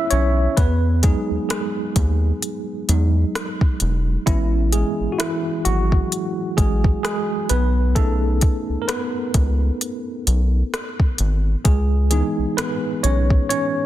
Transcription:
Already playing: C#4 E4 C#5 E5
0.10 B1 C#4 C#5, closed hi-hat
0.57 E2 B3 B4, kick, closed hi-hat
1.03 F#3 G#3 D#4 G#4, kick, closed hi-hat
1.31 D#2
1.49 G#3 G#4, cross-stick, closed hi-hat
1.96 D#2, kick, closed hi-hat
2.42 closed hi-hat
2.88 E2 F#3 G#3 D#4, closed hi-hat
3.35 cross-stick, closed hi-hat
3.61 kick
3.80 E1, closed hi-hat
4.26 A1 E3 G#3 B3 C#4 E4, kick, closed hi-hat
4.72 G#3 G#4, closed hi-hat
5.00 G#1
5.12 F#4
5.18 E3 E4, cross-stick, closed hi-hat
5.65 G#1 F#3 F#4, closed hi-hat
5.92 kick
6.12 closed hi-hat
6.57 A1 G#3 G#4, kick, closed hi-hat
6.84 kick
7.03 G#3 G#4, cross-stick, closed hi-hat
7.49 B1 B3 B4, closed hi-hat
7.95 A3 C#4 D#4 G#4 A4, kick, closed hi-hat
8.41 kick, closed hi-hat
8.69 C#2
8.82 A#4
8.88 B3 B4, cross-stick, closed hi-hat
9.34 C#2, kick, closed hi-hat
9.81 closed hi-hat
10.27 B1, closed hi-hat
10.74 cross-stick, closed hi-hat
11.00 kick
11.18 G#1, closed hi-hat
11.65 C#2 G#3 G#4, kick, closed hi-hat
12.11 E3 G#3 B3 D#4 G#4, closed hi-hat
12.38 B1
12.57 B3 B4, cross-stick, closed hi-hat
13.03 B1 C#4 C#5, closed hi-hat
13.30 kick
13.49 C#4 C#5, closed hi-hat

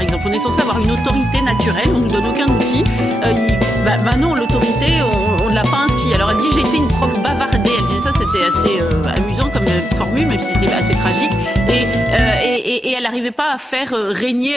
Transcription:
Already playing: B3 F#4 G4 A4 D5 E5
0.08 E1 E4 F#5, kick, closed hi-hat
0.21 muted clean electric guitar stroke, closed hi-hat
0.33 D4 B5, closed hi-hat
0.46 E1 B3 E4 F#4 G#4 D5, closed hi-hat
0.58 B3, snare
0.71 E1, closed hi-hat
0.84 E2 G#5, muted clean electric guitar stroke, kick, snare, closed hi-hat
0.96 B3, closed hi-hat
1.09 G#3, kick, closed hi-hat
1.22 A1, closed hi-hat
1.35 B5, muted clean electric guitar stroke, kick, closed hi-hat
1.47 B1 G#3, closed hi-hat
1.60 E2, snare
1.72 closed hi-hat
1.85 A1 B3 E4 F#4 G4 C#5, kick, closed hi-hat
1.97 G#1, closed hi-hat
2.10 A1 A3 A5, closed hi-hat
2.23 B3 E4 F#4 G4 C#5, muted clean electric guitar stroke, closed hi-hat
2.35 C#4 A5, closed hi-hat
2.47 A1 B3 E4 F#4 G4 B4, kick, closed hi-hat
2.60 B3, snare
2.73 A1, closed hi-hat
2.85 A2 F#5, muted clean electric guitar stroke, kick, snare, closed hi-hat
2.98 B3 E4 F#4 G4 C#5, closed hi-hat
3.11 A3 G5, closed hi-hat
3.22 A1 B3 E4 F#4 G4 C#5, closed hi-hat
3.36 E5, muted clean electric guitar stroke, closed hi-hat
3.49 B1 G3, kick, closed hi-hat
3.60 A#1 A#3 C#4 E4 G4 C5, snare
3.73 A#1, closed hi-hat
3.86 A#2 A#3, closed hi-hat
3.99 closed hi-hat
4.11 B1 B3 F#5, kick, closed hi-hat
4.24 muted clean electric guitar stroke, closed hi-hat
4.37 D4 A5, closed hi-hat
4.49 B1 A3 C#4 D4 F#4 A#4, kick, snare, closed hi-hat
4.57 B4
4.62 B3, snare
4.75 B1, closed hi-hat
4.87 B2 A5, muted clean electric guitar stroke, kick, closed hi-hat
4.99 B3, closed hi-hat
5.12 A3, kick, closed hi-hat
5.26 F#2, closed hi-hat
5.37 muted clean electric guitar stroke, kick, closed hi-hat
5.50 B1 A3, closed hi-hat
5.64 B2 C#6, snare
5.76 closed hi-hat
5.89 B1 A3 B3 C#4 D4 F#4 B4, kick, closed hi-hat
6.02 D#2, closed hi-hat
6.13 E1 E4 D6, kick, closed hi-hat
6.26 A3 D4 F#4 G4 B4, muted clean electric guitar stroke, closed hi-hat
6.39 D4, closed hi-hat
6.51 E1 A3 D4 F#4 G4 B4, kick, closed hi-hat
6.64 B3 B5, snare
6.77 E1, closed hi-hat
6.89 E2 A5, muted clean electric guitar stroke, kick, snare, closed hi-hat
7.02 A3 B3 D4 F#4 G4 B4, closed hi-hat
7.15 A3 G5, closed hi-hat
7.27 E1 A3 D4 E4 G4 B4, closed hi-hat
7.40 muted clean electric guitar stroke, closed hi-hat
7.53 F#1 G3, kick, closed hi-hat
7.65 D6, snare
7.77 B1, closed hi-hat
7.89 E1 B3, closed hi-hat
8.02 D#1, closed hi-hat
8.15 E1 E4 E6, kick, closed hi-hat
8.28 muted clean electric guitar stroke, closed hi-hat
8.40 D4, closed hi-hat
8.53 E1 G#3 D4 E4 F#4 B4, snare, closed hi-hat
8.65 B3 C#6, snare
8.78 E1, closed hi-hat
8.91 E2, muted clean electric guitar stroke, kick, closed hi-hat
9.03 B3, closed hi-hat
9.16 G#3 G#5, kick, closed hi-hat
9.29 A1, closed hi-hat
9.41 E5, muted clean electric guitar stroke, kick, closed hi-hat
9.54 B1 G#3, closed hi-hat
9.67 E2, snare
9.78 closed hi-hat
9.91 A1 G3 B3 C#4 E4 F#4 B4, kick, closed hi-hat
10.04 G#1, closed hi-hat
10.17 A1 A3 F#5, closed hi-hat
10.29 G3 C#4 E4 F#4 B4, muted clean electric guitar stroke, closed hi-hat
10.42 C#4 F#5, closed hi-hat
10.54 A1 G3 C#4 E4 F#4 C#5, kick, closed hi-hat
10.67 B3, snare
10.80 A1, closed hi-hat
10.92 A2 A5, muted clean electric guitar stroke, kick, snare, closed hi-hat
11.04 G3 B3 C#4 E4 F#4 B4, closed hi-hat
11.17 A3, closed hi-hat
11.30 A1 G3 C#4 E4 F#4 B4, closed hi-hat
11.43 E5, muted clean electric guitar stroke, closed hi-hat
11.56 B1 G3, kick, closed hi-hat
11.68 A#1 A#3 C#4 E4 G4 C5, snare
11.81 G1, closed hi-hat
11.93 A1 A#3, closed hi-hat
12.06 A#1, closed hi-hat
12.19 B1 B3 F#5, kick, closed hi-hat
12.31 muted clean electric guitar stroke, closed hi-hat
12.44 D4, closed hi-hat

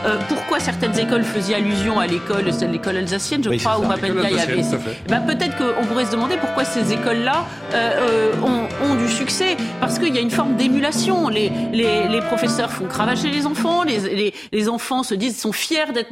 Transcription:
Already playing: G2 D#4 A4 C5 F5
0.08 ride
0.20 A2 D#4 A4 C5 G5, kick, ride
0.58 F2, kick, hi-hat pedal, ride
0.81 D#4 A4 C5 F5
0.92 C2 D3 G3 A#3 C4 D4 E4 G4 A#4 E5, kick
0.97 ride
1.20 snare
1.31 E2 E4 A#4 D5 G5, kick, hi-hat pedal, ride
1.57 snare
1.68 A1 D4 G4 A#4 E5, kick, ride
1.83 snare
1.95 snare
2.04 A#3 E4 G4 C5
2.08 A#1, kick, hi-hat pedal, ride
2.31 G3 D4 E4 A#4, kick, ride
2.45 G1 D3 G3 A#3 C4 E4
2.70 kick
2.83 F1, kick, hi-hat pedal, ride
3.08 kick, ride
3.20 E1, kick
3.58 G1, kick, hi-hat pedal, ride
3.84 snare, ride
3.95 C2, kick, ride
4.08 A#1, snare
4.20 G1, snare
4.33 D2, kick, snare, hi-hat pedal, ride
4.56 D3 G3 A#3 C4 E4, kick
4.71 E2, kick, ride
4.94 muted upright bass stroke
5.07 F2 D3 G3 A#3 C4 E4, kick, snare, hi-hat pedal, ride
5.33 kick
5.45 G2 D4 A4 B4 F5, kick, ride
5.83 A2 B3 F4 A4 D5, kick, hi-hat pedal, ride
6.20 G2 D4 A4 B4 E5, kick, ride
6.58 E2, kick, hi-hat pedal, ride
6.81 D3 G3 A3 B3 F4 A4 D5, ride
6.95 D2, kick, ride
7.32 A1, kick, hi-hat pedal, ride
7.58 F3 B3 D4 G4
7.70 B1, kick, ride
7.95 F3 B3 D4 A4
8.08 E1, kick, hi-hat pedal, ride
8.32 D#3 G3 A3 C4 D4 F4 B4, ride
8.45 F1 A3 D#4 G4 C5, kick, ride
8.70 C4 G4 A4 D5, kick, ride
8.83 G1, hi-hat pedal
9.08 snare, ride
9.20 A1 A3 D#4 G4 C5, kick, ride
9.46 G3 C4 D#4 A#4
9.58 A#1 G3 C4 D#4 A4, kick, snare, hi-hat pedal, ride
9.82 D3 G3 A#3 C4 E4 G4 C5, kick
9.95 C2, kick, ride
10.20 muted upright bass stroke
10.31 E2 D3 G3 A#3 C4 D4 E4 A#4, snare, hi-hat pedal
10.58 A3 D4 F4 B4, snare
10.70 G2, snare
10.94 D3 G3 A3 B3 F4, muted upright bass stroke, snare
11.07 A2, snare, hi-hat pedal
11.32 kick, crash
11.44 G2 D3 G3 A#3 C4 E4, kick
11.82 F2 F4, kick, hi-hat pedal, ride
12.08 D#4
12.20 E2 E4, kick, ride
12.43 D3 G3 A#3 C4 D4 E4, snare
12.57 D2 C4, kick, hi-hat pedal, ride
12.83 C4
12.95 F2 D#3 G3 A3 C4 F4, kick, ride
13.32 A#1, kick, hi-hat pedal, ride
13.58 snare, ride
13.70 C2, kick, ride
13.95 D#3 G3 A3 C4 F4, snare

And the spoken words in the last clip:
pourquoi certaines écoles faisaient allusion à l'école, c'est l'école alsacienne, je crois, où Papendia y avait. Bah, peut-être qu'on pourrait se demander pourquoi ces écoles-là euh, euh, ont, du succès. Parce qu'il y a une forme d'émulation. Les, les, professeurs font cravacher les enfants, les, les, enfants se disent, sont fiers d'être